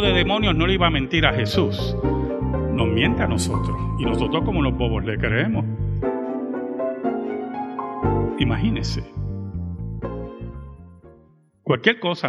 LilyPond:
<<
  \new Staff \with { instrumentName = "Grand piano" } { \time 4/4 \key g \minor \tempo 4 = 120 << { r2 r8 <bes' ees''>8 <aes' d''>8 <g' c''>8~ | <g' c''>8 <a' d''>8 <g' c''>8 <f' bes'>4 r8 c'''4 | r1 | r8 <d' g'>8 <fis' b'>8 <g' c'' e''>8 f''8 ges''8 aes''8 c'''8 |
r1 | r1 | } \\ { <aes c' ees' g' bes'>2.~ <aes c' ees' g' bes'>8 r8 | <g c' d' ees' bes'>2 <ges c' ees' f' a'>2 | <bes c' d' f' a'>1 | <b c' e' g' a'>2 <bes c' ees' ges' aes'>2 |
<bes d' f' g' a'>1 | <bes des' f' aes' c''>2 <bes ees' f' g' des''>2 | } >> }
  \new Staff \with { instrumentName = "Fingered electric bass" } { \clef bass \time 4/4 \key g \minor aes,,8 r16 aes,,16 bes,,8 bes,,8 r16 aes,,16 aes,8 g,8 bes,,8 | c,8 r16 c,16 ees,8 f,8 f,,16 f,,16 f,8 a,,8 a,,8 | bes,,8 r16 bes,,16 c,8 c,8 r16 bes,,16 bes,8 a,8 g,,8 | r1 |
g,,8 r16 g,,16 a,,8 a,,8 r16 g,,16 g,8 f,8 a,,8 | bes,,8 r16 bes,,16 des,8 f,8 ees,16 ees,16 ees8 g,8 r8 | }
>>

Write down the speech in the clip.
de demonios no le iba a mentir a Jesús. Nos miente a nosotros. Y nosotros como los bobos le creemos. Imagínese. Cualquier cosa